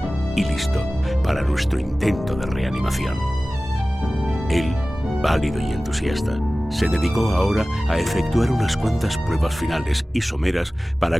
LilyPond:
<<
  \new Staff \with { instrumentName = "Violin section" } { \time 4/4 \key d \mixolydian \tempo 4 = 120 e''2 c''4. r8 | r4 r16. d'''32 c'''8 b''4 a''8 g''8~ | g''8 e''4 d''8 fis''8 e''8 fis''8. r16 | r4. e'''8 d'''4 c'''8 bes''8~ |
bes''8 g''4 f''8 bes''8 a''8 bes''8. r16 | }
  \new Staff \with { instrumentName = "Grand piano" } { \clef bass \time 4/4 \key d \mixolydian <c, c e c' d' g'>1 | <c, c e a c' g'>1 | <d, d g b g'>2 <d, d a c' fis'>2 | <d, d a b fis'>1 |
<ees, ees f bes f'>1 | }
  \new Staff \with { instrumentName = "Double bass" } { \clef bass \time 4/4 \key d \mixolydian c,1 | c,1 | d,2 d,2 | d,1 |
ees,1 | }
>>